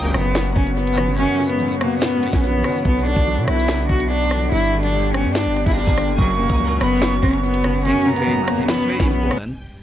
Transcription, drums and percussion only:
0.14 cross-stick loud
0.14 closed hi-hat medium
0.35 snare loud
0.56 kick loud
0.67 closed hi-hat medium
0.87 closed hi-hat medium
0.97 cross-stick medium
0.97 closed hi-hat medium
1.18 closed hi-hat medium
1.50 closed hi-hat medium
1.81 cross-stick loud
1.81 closed hi-hat loud
2.02 snare loud
2.02 closed hi-hat medium
2.23 closed hi-hat medium
2.33 kick loud
2.33 snare medium
2.33 closed hi-hat medium
2.64 cross-stick medium
2.64 open hi-hat medium
2.85 kick loud
2.85 closed hi-hat medium
3.16 kick loud
3.16 closed hi-hat medium
3.48 cross-stick loud
3.48 closed hi-hat loud
3.68 snare loud
3.89 kick loud
4.00 closed hi-hat medium
4.21 closed hi-hat medium
4.31 cross-stick medium
4.31 closed hi-hat medium
4.52 closed hi-hat medium
4.83 closed hi-hat medium
5.14 cross-stick medium
5.14 closed hi-hat loud
5.35 snare loud
5.35 closed hi-hat medium
5.56 closed hi-hat medium
5.66 kick loud
5.66 closed hi-hat medium
5.87 kick loud
5.97 cross-stick medium
5.97 open hi-hat medium
6.18 kick loud
6.18 closed hi-hat medium
6.50 kick loud
6.50 closed hi-hat medium
6.81 cross-stick loud
6.81 closed hi-hat loud
7.02 snare loud
7.23 kick loud
7.33 closed hi-hat medium
7.54 closed hi-hat medium
7.64 cross-stick medium
7.64 closed hi-hat medium
7.85 closed hi-hat medium
8.16 closed hi-hat medium
8.48 cross-stick loud
8.48 closed hi-hat medium
8.68 snare loud
8.68 closed hi-hat medium
8.90 closed hi-hat medium
9.00 kick loud
9.00 snare medium
9.00 closed hi-hat medium
9.31 cross-stick medium
9.31 open hi-hat medium

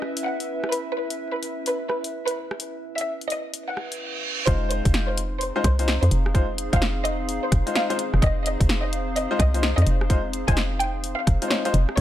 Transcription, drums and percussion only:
0.02 cross-stick medium
0.17 closed hi-hat medium
0.40 closed hi-hat medium
0.64 cross-stick medium
0.72 closed hi-hat medium
1.10 closed hi-hat medium
1.43 closed hi-hat medium
1.66 closed hi-hat medium
1.90 cross-stick medium
2.04 closed hi-hat medium
2.28 closed hi-hat medium
2.51 cross-stick medium
2.60 closed hi-hat medium
2.98 closed hi-hat medium
3.21 closed hi-hat soft
3.30 closed hi-hat medium
3.54 closed hi-hat medium
3.77 cross-stick medium
3.92 closed hi-hat medium
4.47 kick loud
4.47 closed hi-hat medium
4.71 closed hi-hat loud
4.85 kick loud
4.85 closed hi-hat medium
4.94 snare loud
5.18 closed hi-hat loud
5.41 closed hi-hat medium
5.64 kick loud
5.64 cross-stick medium
5.64 closed hi-hat loud
5.79 closed hi-hat medium
5.88 snare loud
6.03 closed hi-hat medium
6.11 closed hi-hat loud
6.26 cross-stick medium
6.35 kick loud
6.35 closed hi-hat medium
6.58 closed hi-hat loud
6.73 kick loud
6.73 closed hi-hat medium
6.82 snare loud
7.05 closed hi-hat loud
7.29 closed hi-hat medium
7.52 kick loud
7.52 cross-stick medium
7.52 closed hi-hat loud
7.67 closed hi-hat medium
7.75 snare loud
7.90 closed hi-hat soft
7.99 closed hi-hat loud
8.14 cross-stick medium
8.22 kick loud
8.22 closed hi-hat medium
8.46 closed hi-hat loud
8.60 kick loud
8.60 closed hi-hat medium
8.69 snare loud
8.93 closed hi-hat loud
9.16 closed hi-hat medium
9.40 kick loud
9.40 cross-stick medium
9.40 closed hi-hat loud
9.54 closed hi-hat medium
9.63 snare loud
9.78 closed hi-hat soft
9.87 closed hi-hat loud
10.01 cross-stick medium
10.10 kick loud
10.10 closed hi-hat medium
10.33 closed hi-hat loud
10.48 kick loud
10.48 closed hi-hat medium
10.57 snare loud
10.80 closed hi-hat loud
11.04 closed hi-hat medium
11.27 kick loud
11.27 cross-stick medium
11.27 closed hi-hat loud
11.42 closed hi-hat medium
11.51 snare loud
11.65 closed hi-hat medium
11.74 closed hi-hat loud
11.89 cross-stick medium
11.97 kick loud

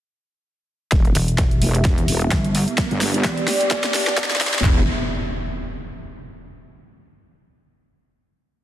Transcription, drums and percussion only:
0.92 kick loud
0.92 snare soft
0.92 closed hi-hat medium
1.05 closed hi-hat soft
1.15 open hi-hat loud
1.28 closed hi-hat medium
1.38 kick loud
1.38 snare soft
1.38 closed hi-hat medium
1.51 closed hi-hat soft
1.62 open hi-hat loud
1.75 closed hi-hat medium
1.85 kick loud
1.85 snare medium
1.85 closed hi-hat medium
1.98 closed hi-hat soft
2.08 open hi-hat loud
2.21 closed hi-hat soft
2.31 kick loud
2.31 snare medium
2.31 closed hi-hat medium
2.44 closed hi-hat soft
2.55 open hi-hat loud
2.68 closed hi-hat soft
2.78 kick loud
2.78 snare medium
2.78 closed hi-hat medium
2.91 closed hi-hat soft
3.01 snare medium
3.01 open hi-hat loud
3.14 closed hi-hat medium
3.24 kick loud
3.24 snare medium
3.24 closed hi-hat medium
3.38 closed hi-hat soft
3.48 snare medium
3.48 open hi-hat loud
3.61 closed hi-hat medium
3.71 kick loud
3.71 snare medium
3.71 closed hi-hat medium
3.84 snare medium
3.84 closed hi-hat soft
3.94 snare medium
3.94 open hi-hat loud
4.07 snare medium
4.18 kick loud
4.18 snare loud
4.18 closed hi-hat medium
4.24 snare medium
4.31 snare medium
4.31 closed hi-hat soft
4.36 snare medium
4.41 snare loud
4.41 open hi-hat loud
4.47 snare loud
4.54 snare loud
4.59 snare loud
4.64 kick loud
4.64 clap medium
4.64 floor tom loud

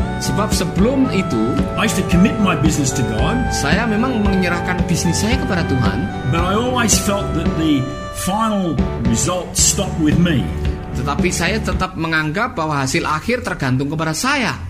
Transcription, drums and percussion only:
0.25 hi-hat pedal medium
0.25 open hi-hat medium
0.52 kick loud
0.52 snare loud
0.52 clap medium
0.52 hi-hat pedal medium
0.52 open hi-hat medium
0.78 kick loud
0.78 hi-hat pedal medium
0.78 open hi-hat medium
1.05 hi-hat pedal medium
1.05 open hi-hat medium
1.32 hi-hat pedal medium
1.32 open hi-hat medium
1.58 kick loud
1.58 snare loud
1.58 clap loud
1.58 hi-hat pedal medium
1.58 open hi-hat medium
1.85 hi-hat pedal medium
1.85 open hi-hat medium
2.12 kick loud
2.12 hi-hat pedal medium
2.12 open hi-hat medium
2.38 hi-hat pedal medium
2.38 open hi-hat medium
2.65 kick loud
2.65 snare loud
2.65 clap medium
2.65 hi-hat pedal medium
2.65 open hi-hat medium
2.92 hi-hat pedal medium
2.92 open hi-hat medium
3.18 kick loud
3.18 hi-hat pedal medium
3.18 open hi-hat medium
3.45 hi-hat pedal medium
3.45 open hi-hat medium
3.72 kick loud
3.72 snare loud
3.72 clap loud
3.72 hi-hat pedal medium
3.72 open hi-hat medium
3.98 hi-hat pedal medium
3.98 open hi-hat medium
4.25 kick loud
4.25 hi-hat pedal medium
4.25 open hi-hat medium
4.52 hi-hat pedal medium
4.52 open hi-hat medium
4.79 kick loud
4.79 snare loud
4.79 clap medium
4.79 hi-hat pedal medium
4.79 open hi-hat medium
5.06 hi-hat pedal medium
5.06 open hi-hat medium
5.32 kick loud
5.32 hi-hat pedal medium
5.32 open hi-hat medium
5.59 hi-hat pedal medium
5.59 open hi-hat medium
5.85 kick loud
5.85 snare loud
5.85 clap loud
5.85 hi-hat pedal medium
5.85 open hi-hat medium
6.12 hi-hat pedal medium
6.12 open hi-hat medium
6.39 kick loud
6.39 hi-hat pedal medium
6.39 open hi-hat medium
6.65 hi-hat pedal medium
6.65 open hi-hat medium
6.92 kick loud
6.92 snare loud
6.92 clap medium
6.92 hi-hat pedal medium
6.92 open hi-hat medium
7.19 hi-hat pedal medium
7.19 open hi-hat medium
7.46 kick loud
7.46 snare loud
7.46 crash medium
8.79 kick loud
8.79 snare loud
9.05 kick loud
9.05 snare loud
9.05 crash medium
9.58 kick loud
9.58 closed hi-hat medium
9.85 open hi-hat medium
10.11 kick loud
10.11 snare loud
10.11 closed hi-hat medium
10.38 open hi-hat medium
10.65 kick loud
10.65 closed hi-hat medium
10.92 open hi-hat medium
11.19 kick loud
11.19 snare loud
11.19 closed hi-hat medium
11.45 open hi-hat medium
11.72 kick loud
11.72 closed hi-hat medium

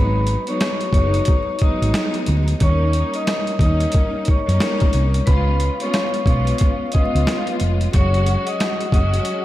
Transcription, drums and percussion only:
0.27 closed hi-hat medium
0.47 closed hi-hat soft
0.61 cross-stick loud
0.61 snare loud
0.61 closed hi-hat medium
0.81 closed hi-hat soft
0.93 kick loud
0.93 closed hi-hat medium
1.14 closed hi-hat medium
1.25 kick loud
1.25 closed hi-hat medium
1.59 kick medium
1.59 closed hi-hat medium
1.82 closed hi-hat medium
1.94 cross-stick loud
1.94 snare loud
1.94 closed hi-hat loud
2.14 closed hi-hat soft
2.26 closed hi-hat medium
2.48 closed hi-hat soft
2.60 kick loud
2.60 closed hi-hat medium
2.93 closed hi-hat medium
3.14 closed hi-hat soft
3.27 cross-stick loud
3.27 snare loud
3.27 closed hi-hat medium
3.47 closed hi-hat soft
3.59 kick loud
3.59 closed hi-hat medium
3.80 closed hi-hat medium
3.92 kick loud
3.92 closed hi-hat medium
4.25 kick medium
4.25 closed hi-hat medium
4.49 closed hi-hat medium
4.60 cross-stick loud
4.60 snare loud
4.60 closed hi-hat loud
4.80 kick medium
4.80 closed hi-hat soft
4.93 closed hi-hat medium
5.14 closed hi-hat medium
5.27 kick loud
5.27 closed hi-hat medium
5.60 closed hi-hat medium
5.80 closed hi-hat soft
5.94 cross-stick loud
5.94 snare loud
5.94 closed hi-hat medium
6.14 closed hi-hat soft
6.26 kick loud
6.26 closed hi-hat medium
6.47 closed hi-hat medium
6.58 kick loud
6.58 closed hi-hat medium
6.92 kick medium
6.92 closed hi-hat medium
7.16 closed hi-hat medium
7.27 cross-stick loud
7.27 snare loud
7.27 closed hi-hat loud
7.47 closed hi-hat soft
7.60 closed hi-hat medium
7.81 closed hi-hat medium
7.93 kick loud
7.93 closed hi-hat medium
8.14 closed hi-hat soft
8.26 closed hi-hat medium
8.47 closed hi-hat soft
8.60 cross-stick loud
8.60 snare loud
8.60 closed hi-hat medium
8.81 closed hi-hat soft
8.92 kick loud
8.92 closed hi-hat medium
9.14 closed hi-hat medium
9.25 closed hi-hat medium

